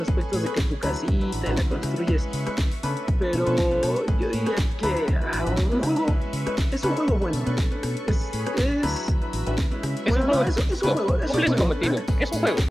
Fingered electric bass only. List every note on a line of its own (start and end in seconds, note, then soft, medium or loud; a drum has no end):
0.08 0.19 A1 loud
0.33 0.44 A2 medium
0.58 0.69 A1 loud
0.83 0.94 D2 medium
1.08 1.19 D2 medium
1.33 1.44 A1 medium
1.47 1.56 A1 medium
1.58 1.69 D2 medium
1.84 1.94 C#3 medium
2.08 2.19 C#2 loud
2.33 2.44 C#3 medium
2.47 muted fingered electric bass stroke soft
2.58 2.69 C#2 loud
2.83 2.94 C#3 medium
3.08 3.19 B1 medium
3.33 3.44 B2 medium
3.47 3.56 B2 medium
3.58 3.78 B1 loud
3.83 3.94 B2 medium
4.08 4.19 A1 loud
4.33 4.44 A2 medium
4.58 4.69 A1 loud
4.83 4.94 D2 medium
5.08 5.19 D2 medium
5.33 5.44 A1 medium
5.47 5.56 A1 loud
5.58 5.69 D2 medium
5.83 5.94 C#3 medium
6.08 6.19 C#2 loud
6.33 6.44 C#3 medium
6.46 muted fingered electric bass stroke soft
6.58 6.69 C#2 loud
6.83 6.94 C#3 medium
7.08 7.19 B1 medium
7.33 7.44 B2 medium
7.47 7.56 B2 medium
7.58 7.69 B1 medium
7.83 7.94 B2 medium
8.08 8.19 A1 loud
8.33 8.44 A2 medium
8.58 8.69 A1 loud
8.83 8.94 D2 medium
9.08 9.19 D2 medium
9.33 9.44 A1 medium
9.47 9.56 A1 medium
9.58 9.69 D2 medium
9.83 9.94 C#3 medium
10.08 10.19 C#2 loud
10.33 10.44 C#3 medium
10.47 muted fingered electric bass stroke soft
10.58 10.69 C#2 loud
10.84 10.94 C#3 medium
11.08 11.19 B1 medium
11.33 11.44 B2 medium
11.47 11.56 B2 medium
11.58 11.69 B1 medium
11.83 11.94 B2 medium
12.08 12.19 A1 loud
12.33 12.44 A2 medium
12.58 12.69 A1 loud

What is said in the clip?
aspectos de que tu casita y la construyes, pero yo diría que ah, un juego es un juego bueno. Es, es, es, un juego, es, un juego. Es un juego. Ah. Es un juego.